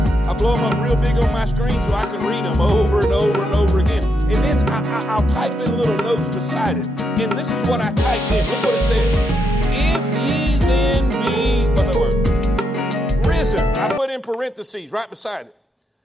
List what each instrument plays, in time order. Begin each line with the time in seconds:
Already playing: analog synth bass G#1, ambient pad C#3 G#3 A#3 F#4, synth texture F#5
0.04 grand piano G#3 C#4 F#4 A#4, kick, shaker
0.24 shaker
0.39 analog synth bass G#1, shaker
0.55 grand piano G#3 C#4 F#4 A#4, low conga, shaker
0.72 cross-stick, low conga, shaker
0.90 analog synth bass G#1, low conga, shaker
1.05 muted conga, shaker
1.21 grand piano G#3 C#4 F#4 D#5, kick, shaker
1.38 analog synth bass D#1, shaker
1.56 shaker
1.69 grand piano G#3 C#4 F#4 A#4, kick, muted conga, low conga, shaker
1.88 analog synth bass G#1, kick, muted conga, high conga, shaker
2.03 cross-stick, shaker
2.20 grand piano G#3 C#4 F#4 A#4, high conga, shaker
2.36 shaker
2.54 analog synth bass C#2, high conga, low conga, shaker
2.68 grand piano F#3 C#4 D#4 B4, ambient pad F#3 B3 D#4, nylon-string guitar F#4, kick, low conga, shaker
2.87 shaker
3.02 analog synth bass C#2, nylon-string guitar A#4, kick, shaker
3.18 grand piano F#3 C#4 D#4 B4, low conga, shaker
3.35 nylon-string guitar G#4, cross-stick, shaker
3.53 analog synth bass C#2, low conga, shaker
3.68 muted conga, low conga, shaker
3.85 grand piano F#3 C#4 D#4 D#5, kick, shaker
4.02 analog synth bass G#1, nylon-string guitar F#4, shaker
4.19 shaker
4.33 grand piano F#3 C#4 D#4 B4, muted conga, shaker
4.52 analog synth bass C#2, high conga, shaker
4.67 cross-stick, low conga, shaker
4.84 grand piano F#3 C#4 D#4 B4, shaker
5.00 shaker
5.18 analog synth bass C#2, high conga, low conga, shaker
5.32 grand piano F#3 C#4 D#4 B4, ambient pad C#4, shaker
5.51 shaker
5.66 cross-stick, high conga, low conga, shaker
5.82 grand piano F#3 C#4 D#4 B4, low conga, shaker
5.99 cross-stick, shaker
6.17 low conga, shaker
6.32 muted conga, shaker
6.48 grand piano F#3 C#4 D#4 D#5, shaker
6.65 low conga, shaker
6.83 shaker
6.97 grand piano F#3 C#4 D#4 A#4, muted conga, shaker
7.16 muted conga, high conga, shaker
7.31 cross-stick, shaker
7.47 grand piano F#3 C#4 D#4 B4, high conga, shaker
7.63 grand piano F#3 C#4 D#4 D#5, low conga, shaker
7.82 high conga, low conga, shaker
7.96 ambient pad C#3 F#3 G#3 A#3, grand piano G#3 C#4 F#4 A#4, nylon-string guitar G#4, harp C#5, kick, closed hi-hat, downlifter, shaker
8.16 shaker
8.30 analog synth bass G#1, nylon-string guitar D#5, closed hi-hat, low conga, shaker
8.47 grand piano G#3 C#4 F#4 A#4, closed hi-hat, shaker
8.63 harp A#4, nylon-string guitar C#5, cross-stick, closed hi-hat, shaker
8.81 analog synth bass G#1, shaker
8.97 nylon-string guitar A#4, closed hi-hat, shaker
9.13 grand piano G#3 C#4 F#4 D#5, kick, closed hi-hat, shaker
9.29 analog synth bass D#1, harp G#4, nylon-string guitar G#4, closed hi-hat, low conga, shaker
9.47 shaker
9.61 grand piano G#3 C#4 F#4 G#4, shaker
9.80 analog synth bass G#1, closed hi-hat, shaker
9.95 harp C#5, cross-stick, closed hi-hat, shaker
10.12 grand piano G#3 C#4 F#4 A#4, shaker
10.27 grand piano G#3 C#4 F#4 D#5, closed hi-hat, low conga, shaker
10.46 analog synth bass G#1, closed hi-hat, shaker
10.60 grand piano F#3 G#3 C#4 A#4, nylon-string guitar F4, harp A#4, kick, closed hi-hat, shaker
10.79 shaker
10.94 analog synth bass G#1, nylon-string guitar F#4, kick, closed hi-hat, shaker
11.10 grand piano G#3 C#4 F#4 A#4, closed hi-hat, shaker
11.27 harp G#4, nylon-string guitar A#4, cross-stick, closed hi-hat, low conga, shaker
11.45 analog synth bass G#1, shaker
11.60 closed hi-hat, shaker
11.76 grand piano G#3 C#4 F#4 D#5, kick, closed hi-hat, shaker
11.93 analog synth bass D#1, nylon-string guitar A#4, harp C#5, closed hi-hat, shaker
12.11 shaker
12.24 grand piano G#3 C#4 F#4 G#4, kick, low conga, shaker
12.43 analog synth bass G#1, closed hi-hat, shaker
12.59 harp A#4, cross-stick, closed hi-hat, shaker
12.74 grand piano G#3 C#4 F#4 A#4, shaker
12.90 grand piano G#3 C#4 F#4 D#5, closed hi-hat, shaker
13.09 analog synth bass E1, closed hi-hat, shaker
13.22 ambient pad D3 F#3 A3 E4, grand piano E3 A3 D4 F#4, harp A4, nylon-string guitar A4, kick, closed hi-hat, low conga, shaker
13.42 shaker
13.57 analog synth bass E1, nylon-string guitar E5, closed hi-hat, shaker
13.73 grand piano E3 A3 D4 F#4, closed hi-hat, shaker
13.90 nylon-string guitar D5, harp D5, cross-stick, closed hi-hat, shaker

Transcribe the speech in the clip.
I blow them up real big on my screen so I can read them over and over and over again. And then I, will type in little notes beside it. And this is what I typed in. Look what it says. If ye then be, what's that word? Risen. I put in parentheses right beside it.